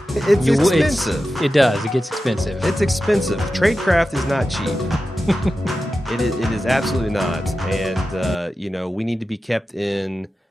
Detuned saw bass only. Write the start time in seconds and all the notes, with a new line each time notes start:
0.09 C#2
0.34 F#1
0.73 F#1
1.10 F#1
2.38 F#1
2.77 F#1
3.14 F#1
3.53 F#2
3.90 F#1
4.16 C#2
4.41 F#1
4.80 F#1
5.17 F#1
5.56 F#2
5.93 F#1
6.19 C#2
6.44 F#1
6.83 F#1
7.21 F#1
7.60 F#2
7.97 F#1
8.22 C#2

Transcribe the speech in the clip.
It's You- it's- expensive. It does. It gets expensive. It's expensive. Tradecraft is not cheap. it is, it is absolutely not. And uh, you know, we need to be kept in